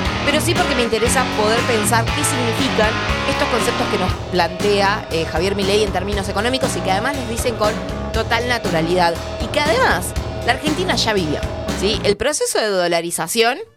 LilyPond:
<<
  \new Staff \with { instrumentName = "Distorted electric guitar" } { \clef bass \time 4/4 \key ees \minor \tempo 4 = 119 <ees, bes, ees>8 <ees, bes,>8 <des aes des'>8 r8 <ges, des ges>4 <aes, ees aes>8 <ees, bes,>8 | <a, e a>4 <ges, des ges>8 <aes, ees aes>8 <des aes des'>4 <ees, bes, ees>4 | r1 | r1 |
r1 | r1 | }
  \new Staff \with { instrumentName = "Picked electric bass" } { \clef bass \time 4/4 \key ees \minor ees,,8 ees,,8 des,8 r8 ges,,4 aes,,8 ees,,8 | a,,4 ges,,8 aes,,8 des,4 ees,,4 | ees,,4 bes,,4 ees,,8 ees,,8 ees,,8 ees,,8 | ees,,4 bes,,4 ees,,8 ees,,8 ces,8 des,8 |
ees,,4 bes,,4 ees,,8 ees,,8 ees,,8 ees,,8 | ees,,4 bes,,4 ees,,8 ees,,8 des,8 bes,,8 | }
  \new DrumStaff \with { instrumentName = "Drums" } \drummode { \time 4/4 <cymc bd>8 cymc8 <cymc sn>8 cymc8 <cymc bd>8 cymc8 <cymc sn>8 cymc8 | <cymc bd>8 cymc8 <cymc sn>8 <cymc bd>8 <cymc bd>8 cymc8 <cymc sn>8 cymc8 | <bd cymr>8 cymr8 <cymr sn>8 cymr8 cymr8 <bd cymr>8 <cymr sn>8 <bd cymr>8 | <bd cymr>8 cymr8 <cymr sn>8 cymr8 cymr8 <bd cymr>8 <cymr sn>8 <bd cymr>8 |
<bd cymr>8 cymr8 <cymr sn>8 cymr8 cymr8 <bd cymr>8 <cymr sn>8 <bd cymr>8 | <bd cymr>8 cymr8 <cymr sn>8 cymr8 cymr8 <bd cymr>8 <cymr sn>8 <bd cymr>8 | }
>>